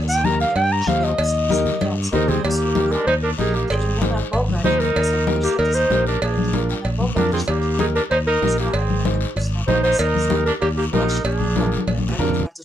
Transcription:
Already playing: D#2
0.09 G5
0.24 D#4 G4 A#4 A#5, high conga, short guiro
0.40 F5, short guiro
0.56 G2 G5, cowbell, long guiro
0.72 A#5
0.87 D#2 D#4 G4 C5 F5, high conga, short guiro
1.03 D#5, short guiro
1.18 D#2, cowbell, long guiro
1.50 D#4 G4 A#4, high conga, short guiro
1.65 low conga, short guiro
1.81 G2, cowbell, high conga, long guiro
2.12 D#2 D#4 G4 A#4 C5, low conga, short guiro
2.28 C4 G#4, low conga, short guiro
2.44 D#2 A#3 G4, cowbell, high conga, long guiro
2.75 D#4 G4 A#4, high conga, short guiro
2.91 D4 A#4, short guiro
3.07 D#2 D#4 C5, cowbell, high conga, long guiro
3.23 D4 A#4
3.38 A#1 D#4 G4 G#4 A#4, high conga, short guiro
3.54 A#3 G4, short guiro
3.70 G#1 C4 G#4, cowbell, high conga, long guiro
4.01 D#4 G#4 C5, high conga, short guiro
4.17 short guiro
4.33 G#1, cowbell, high conga, long guiro
4.49 high conga
4.64 D#2 D#4 G#4 C5, high conga, low conga, low timbale, short guiro
4.80 D#4 A#4, short guiro
4.96 D#2, cowbell, high conga, long guiro
5.27 D#4 G4 A#4, high conga, short guiro
5.43 A#3 G4, short guiro
5.58 D#2 D#4 A#4, cowbell, high conga, long guiro
5.74 D#4 C5
5.90 A#1 D#4 G4 A#4, high conga, low timbale, short guiro
6.07 D4 A#4, short guiro
6.22 A#1 D4 G#4, cowbell, high conga, long guiro
6.38 high conga
6.53 D4 F4 A#4, high conga, short guiro
6.69 short guiro
6.85 A#1, cowbell, high conga, long guiro
7.00 high conga
7.15 F2 D4 F4 A#4, high conga, low conga, low timbale, short guiro
7.32 C4 G#4, low conga, short guiro
7.48 D#2 A#3 G4, cowbell, high conga, long guiro
7.78 D#4 G4 G#4 A#4, high conga, short guiro
7.95 D4 A#4, short guiro
8.11 D#2 D#4 C5, cowbell, high conga, long guiro
8.27 D#4 A#4
8.42 A#1 D#4 G4 A#4, high conga, low timbale, short guiro
8.58 A#3 G4, short guiro
8.74 G#1 C4 G#4, cowbell, high conga, long guiro
8.90 high conga
9.05 D#4 G#4 C5, high conga, short guiro
9.21 short guiro
9.36 G#1, cowbell, high conga, long guiro
9.67 A#1 D#4 G#4 C5, high conga, low conga, short guiro
9.83 D#4 C5, short guiro
9.99 D#2 D#4 A#4, cowbell, high conga, long guiro
10.15 high conga
10.30 D#4 G4 A#4, high conga, short guiro
10.45 D4 A#4, short guiro
10.61 D#2 A#3 G4, cowbell, high conga, long guiro
10.77 A#3 G4
10.93 A#1 D#4 G4 A#4, high conga, low timbale, short guiro
11.09 short guiro
11.24 A#1 D4 G#4, cowbell, high conga, long guiro
11.40 high conga
11.56 D4 F4 A#4, high conga, short guiro
11.67 high conga
11.72 short guiro
11.77 high conga
11.87 A#1, cowbell, high conga, long guiro
11.98 high conga
12.09 low conga
12.19 F2 D4 F4 A#4, low conga, short guiro
12.30 low conga
12.34 short guiro
12.40 low conga

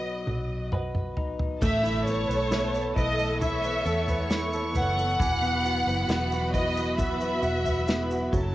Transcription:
Already playing: B1 B2 F#3 B3 D#4 F#4 B4 D#5
0.27 B1, mid tom
0.72 F#4 B4 D#5, mid tom
0.95 mid tom
1.17 D#4, floor tom
1.39 floor tom
1.61 A1 E3 A3 B3 A4 E5 A5, kick, floor tom, crash, impact, shaker
1.83 E4, shaker
2.05 B3 A4 C#5, shaker
2.28 B1 B4, shaker
2.51 B3 E4 B4, snare, shaker
2.74 A4, shaker
2.96 B1 E4 B4 D#5, kick, shaker
3.18 A4, shaker
3.41 E4 C#5 E5 C#6, floor tom, shaker
3.64 B4, shaker
3.85 E2 B3 A4, shaker
4.08 B4, floor tom, shaker
4.30 E4, snare, shaker
4.53 A4, shaker
4.74 F#1 B4 F#5, floor tom, shaker
4.97 A4, shaker
5.18 E1 E3 F#3 F#4 B4 B5, kick, floor tom, shaker
5.41 B3, shaker
5.64 B3 F#4, shaker
5.87 F#1 B4, shaker
6.09 E1 B3 E4 B4, snare, shaker
6.32 F#4, shaker
6.53 E4 B4 D#5, kick, shaker
6.77 F#4, shaker
6.98 B3 E5, kick, floor tom, shaker
7.21 B4, shaker
7.43 E1 B3 F#4, shaker
7.66 B4, floor tom, shaker
7.88 B3 E4, snare, shaker
8.11 F#4, shaker
8.32 F#1 C#3 F#3 A3 E4 A4 A5, kick, floor tom, shaker

